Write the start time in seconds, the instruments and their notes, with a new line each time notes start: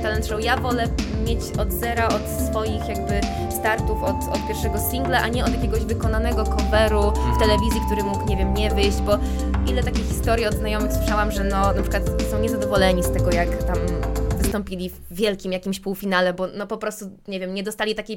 Already playing: ambient pad D3 A3 F4 C5 D5, bansuri F5
0.01 kalimba F4
0.14 analog synth bass D2, kick, shaker
0.29 kalimba A4, closed hi-hat, shaker
0.42 kalimba D4, closed hi-hat, shaker
0.57 mid tom, darbuka tek
0.70 kalimba C4, closed hi-hat, darbuka ka, shaker
0.85 kick, closed hi-hat, shaker
0.98 kalimba D4, snare, closed hi-hat, shaker
1.13 kick
1.26 analog synth bass A1, kalimba G4, kick, closed hi-hat, mid tom, shaker
1.41 kalimba A4, closed hi-hat, shaker
1.54 analog synth bass D2, kick, closed hi-hat, shaker
1.70 kalimba F4
1.83 darbuka tek, shaker
1.97 kalimba A4, closed hi-hat, mid tom, shaker
2.10 kalimba D4, bansuri E5, snare, closed hi-hat, shaker
2.39 analog synth bass D2, kalimba C4, shaker
2.53 closed hi-hat, shaker
2.66 kalimba D4, bansuri G5, closed hi-hat, mid tom, shaker
2.71 bansuri F5
2.81 darbuka ka
2.95 kalimba G4, closed hi-hat, shaker
3.09 kalimba A4, kick, closed hi-hat, shaker
3.22 bansuri G5, snare, closed hi-hat, shaker
3.37 kalimba F4, mid tom
3.51 closed hi-hat, shaker
3.65 kalimba A4, closed hi-hat, shaker
3.78 analog synth bass D2, kalimba D4, bansuri A5, kick, closed hi-hat, shaker
4.06 kalimba C4, mid tom, darbuka tek, shaker
4.21 closed hi-hat, shaker
4.35 kalimba D4, snare, closed hi-hat, shaker
4.63 analog synth bass D2, kalimba G4, bansuri F5, kick, shaker
4.77 kalimba A4, closed hi-hat, mid tom, darbuka tek, shaker
4.90 closed hi-hat, shaker
5.05 kalimba F4, darbuka tek
5.18 kalimba A4, closed hi-hat, darbuka ka, shaker
5.33 kalimba A4, kick, closed hi-hat, shaker
5.47 analog synth bass A1, kalimba C4, snare, closed hi-hat, mid tom, shaker
5.62 kalimba G4, kick, shaker
5.75 analog synth bass D2, kalimba A3, kick, closed hi-hat, shaker
5.89 analog synth bass G2, closed hi-hat, shaker
6.03 analog synth bass C2, ambient pad C3, kalimba D4, bansuri F5, kick, closed hi-hat, mid tom, shaker
6.08 bansuri E5
6.15 ambient pad G3
6.30 kalimba G4, ambient pad C5, bansuri A5, darbuka tek, shaker
6.36 bansuri G5
6.45 kalimba A4, closed hi-hat, shaker
6.59 ambient pad D4, snare, closed hi-hat, shaker
6.74 kalimba E4, mid tom
6.87 analog synth bass C2, bansuri A5, shaker
7.02 kalimba A4, closed hi-hat, shaker
7.15 kalimba D4, bansuri B5, closed hi-hat, shaker
7.30 darbuka ka
7.43 kalimba C4, closed hi-hat, mid tom, shaker
7.58 kick, closed hi-hat, shaker
7.71 kalimba D4, bansuri A5, snare, closed hi-hat, shaker
7.99 kalimba G4, closed hi-hat, shaker
8.14 kalimba A4, closed hi-hat, mid tom, shaker
8.27 analog synth bass C2, bansuri G5, kick, closed hi-hat, shaker
8.42 kalimba E4
8.56 darbuka tek, shaker
8.70 kalimba A4, closed hi-hat, shaker
8.83 kalimba D4, snare, closed hi-hat, mid tom, shaker
9.11 analog synth bass C2, kalimba C4, kick, shaker
9.26 closed hi-hat, shaker
9.39 kalimba D4, closed hi-hat, shaker
9.54 mid tom, darbuka tek
9.67 kalimba G4, closed hi-hat, darbuka ka, shaker
9.82 kalimba A4, kick, closed hi-hat, shaker
9.95 snare, closed hi-hat, shaker
10.11 kalimba E4, kick
10.23 analog synth bass G1, kick, closed hi-hat, mid tom, shaker
10.38 kalimba A4, closed hi-hat, shaker
10.51 analog synth bass A1, ambient pad A2, kalimba D4, bansuri D5, kick, closed hi-hat, shaker
10.56 ambient pad A3, bansuri C5
10.75 ambient pad C4
10.79 kalimba C4, bansuri E5, darbuka tek, shaker
10.94 closed hi-hat, mid tom, shaker
11.08 kalimba D4, snare, closed hi-hat, shaker
11.35 analog synth bass A1, kalimba G4, bansuri D5, shaker
11.50 kalimba A4, closed hi-hat, shaker
11.63 bansuri C5, closed hi-hat, mid tom, shaker
11.70 ambient pad G5
11.79 kalimba E4, darbuka ka
11.91 closed hi-hat, shaker
12.06 kalimba A4, kick, closed hi-hat, shaker
12.19 kalimba D4, snare, closed hi-hat, shaker
12.34 mid tom
12.48 kalimba C4, closed hi-hat, shaker
12.62 closed hi-hat, shaker
12.75 analog synth bass A1, kalimba D4, kick, closed hi-hat, shaker
12.91 shaker
13.04 kalimba G4, closed hi-hat, mid tom, darbuka tek, shaker
13.19 kalimba A4, closed hi-hat, darbuka dum, shaker
13.32 snare, closed hi-hat, shaker
13.47 kalimba E4, shaker
13.60 analog synth bass A1, kick, shaker
13.75 kalimba A4, closed hi-hat, mid tom, darbuka tek, shaker
13.88 kalimba D4, closed hi-hat, shaker
14.03 darbuka tek, shaker
14.16 kalimba A4, closed hi-hat, darbuka ka, shaker
14.31 kick, closed hi-hat, darbuka tek, shaker
14.44 analog synth bass E1, kalimba G4, snare, closed hi-hat, mid tom, shaker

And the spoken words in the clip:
talent show. Ja wolę mieć od zera, od swoich jakby startów, od, od pierwszego singla, a nie od jakiegoś wykonanego coveru w telewizji, który mógł, nie wiem, nie wyjść, bo ile takich historii od znajomych słyszałam, że no na przykład są niezadowoleni z tego, jak tam wystąpili w wielkim jakimś półfinale, bo no po prostu, nie wiem, nie dostali takiej